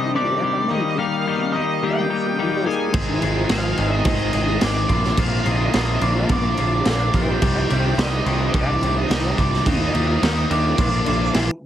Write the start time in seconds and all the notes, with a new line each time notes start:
Already playing: C3 D#3 G3 D4 G4 C5 D#5 G5 D6
0.15 C3 D#3 G3 D4 G4 D5
0.42 C3 D#3 G3 D4 G4
0.70 D#3 G3 A#3 D#4 G4 A#4 D#5 G5 D#6
0.98 D#3 G3 A#3 D#4 G4 F5
1.27 D#3 G3 A#3 D#4 G4
1.53 D#3 G3 A#3 D#4 G4 D#5
1.82 D#3 G3 A#3 D#4 G4 G5
2.09 D#3 G3 A#3 D#4 G4
2.38 D#3 G3 A#3 D#4 G4
2.65 D#3 G3 A#3 D#4 G4 G#4 G#5
2.92 G#1 G#2 D#3 G#3 C4 D#4 G#4 C5 G#5, kick, crash
3.21 G#1 G#2 D#3 G#3 C4 D#4 G#4, crash
3.49 G#1 G#2 D#3 G#3 C4 D#4 F4 G#4 F5, snare, crash
3.77 G#1 G#2 D#3 G#3 C4 D#4 G#4, crash
3.95 D#5
4.04 G#1 G#2 D#3 G#3 C4 D#4 G#4 D#5, kick, crash
4.33 G#1 G#2 D#3 G#3 C4 D#4 G#4 D#5, crash
4.61 G#1 G#2 D#3 G#3 C4 D4 D#4 G#4 D5, snare, crash
4.88 A#1 A#2 D3 F3 A#3 C4 D4 F4 A#5 D6, kick, crash
5.04 snare
5.16 A#1 A#2 D3 F3 A#3 C4 D4 F4 F5, kick, crash
5.44 A#1 A#2 D3 F3 A#3 C4 D4 D#4 F4 D#5, crash
5.73 A#1 A#2 D3 F3 A#3 C4 D4 F4, snare, crash
6.01 A#1 A#2 D3 F3 A#3 C4 D4 F4 D5, crash
6.29 A#1 A#2 D3 F3 A#3 C4 D4 F4 D5, kick, crash
6.57 A#1 A#2 D3 F3 A#3 C4 D4 F4, crash
6.85 A#1 A#2 D3 F3 A#3 C4 D4 F4, snare, crash
7.14 A#1 A#2 D3 F3 A#3 C4 D4 F4 G4 G5, kick, crash
7.42 C2 C3 D#3 G3 C4 D4 D#4 G4 G5, kick, crash
7.69 C2 C3 D#3 G3 C4 D4 D#4 G4, crash
7.97 C2 C3 D#3 G3 C4 D4 D#4 G4 D#5, snare, crash
8.26 C2 C3 D#3 G3 C4 D4 D#4 G4, crash
8.54 C2 C3 D#3 G3 C4 D4 D#4 G4 D5, kick, crash
8.81 C2 C3 D#3 G3 C4 D4 D#4 G4, crash
8.96 D#4 D#5
9.10 C2 C3 D#3 G3 C4 D4 D#4 G4, snare, crash
9.38 C2 C3 D#3 G3 C4 D4 D#4 G4 D5, kick, crash
9.54 snare
9.66 D#2 D#3 G3 A#3 D#4 G4 A#4 D#5 G5 D#6, kick, crash
9.94 D#2 D#3 G3 A#3 D#4 G4, crash
10.22 D#2 D#3 G3 A#3 D#4 G4, snare, crash
10.50 D#2 D#3 G3 A#3 D4 D#4 G4 D5, crash
10.78 A#1 A#2 D3 F3 A#3 D4 F4 A#4 F5 D6, kick, crash
11.06 A#1 A#2 D3 F3 A#3 D4 F4, crash
11.34 A#1 A#2 D3 F3 A#3 D4 F4, snare, crash